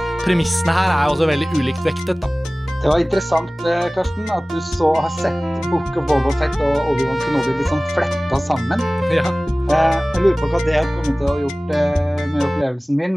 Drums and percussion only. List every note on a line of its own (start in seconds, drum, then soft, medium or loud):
0.19 maracas medium
0.42 maracas soft
0.64 claves medium
0.64 maracas medium
0.87 maracas soft
1.09 maracas medium
1.32 claves medium
1.32 maracas soft
1.54 maracas medium
1.78 maracas soft
1.99 claves medium
1.99 maracas medium
2.23 maracas soft
2.45 maracas medium
2.68 claves medium
2.68 maracas soft
2.91 maracas medium
3.13 maracas soft
3.35 claves medium
3.35 maracas medium
3.60 maracas soft
3.81 maracas medium
4.05 maracas soft
4.27 claves medium
4.27 maracas medium
4.50 maracas soft
4.72 maracas medium
4.94 claves medium
4.94 maracas soft
5.18 maracas medium
5.63 claves medium
5.63 maracas medium
5.86 maracas soft
6.08 maracas medium
6.30 claves medium
6.30 maracas medium
6.53 maracas medium
6.76 maracas soft
6.98 claves medium
6.98 maracas medium
7.20 maracas medium
7.43 maracas medium
7.66 maracas soft
7.89 claves medium
7.89 maracas medium
8.12 maracas medium
8.35 maracas medium
8.57 claves medium
8.57 maracas soft
8.80 maracas medium
9.24 claves medium
9.24 maracas medium
9.48 maracas soft
9.70 maracas medium
9.92 claves medium
9.92 maracas medium
10.14 maracas medium
10.37 maracas soft
10.59 claves medium
10.59 maracas medium
11.04 maracas medium
11.27 maracas soft
11.49 claves medium
11.49 maracas medium
11.96 maracas medium
12.18 claves medium
12.18 maracas soft
12.41 maracas medium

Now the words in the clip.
premissene her er også veldig ulikt vektet, da. Det var interessant eh, Karsten, at du så har sett Book of Bobo Fett og Obi-Wan Kenobi litt sånn fletta sammen. Ja. Eh, jeg lurer på hva det hadde kommet til å gjort eh, med opplevelsen min.